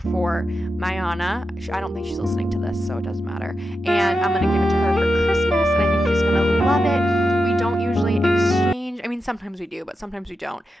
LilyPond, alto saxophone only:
\new Staff \with { instrumentName = "Alto saxophone" } { \time 4/4 \key ees \major \tempo 4 = 110 r1 | r2. f'8 ges'8 | g'4 bes'4 d''4 bes'4 | ges'8 f'2 r8 f'8 ges'8 | }